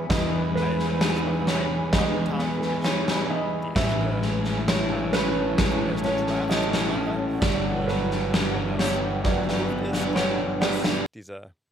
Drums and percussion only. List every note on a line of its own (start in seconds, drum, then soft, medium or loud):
0.10 kick medium
0.10 snare medium
0.57 snare soft
0.80 snare soft
1.01 snare medium
1.47 snare medium
1.93 kick medium
1.93 snare medium
2.39 snare soft
2.62 snare soft
2.84 snare medium
3.08 snare medium
3.76 kick medium
3.76 snare medium
4.22 snare soft
4.45 snare soft
4.68 snare medium
5.13 snare medium
5.58 kick medium
5.58 snare medium
6.05 snare soft
6.27 snare soft
6.51 snare medium
6.73 snare medium
7.42 kick medium
7.42 snare medium
7.88 snare soft
8.11 snare soft
8.34 snare medium
8.79 snare medium
9.24 kick medium
9.24 snare soft
9.49 snare soft
9.93 snare soft
10.16 snare medium
10.62 snare medium
10.84 snare medium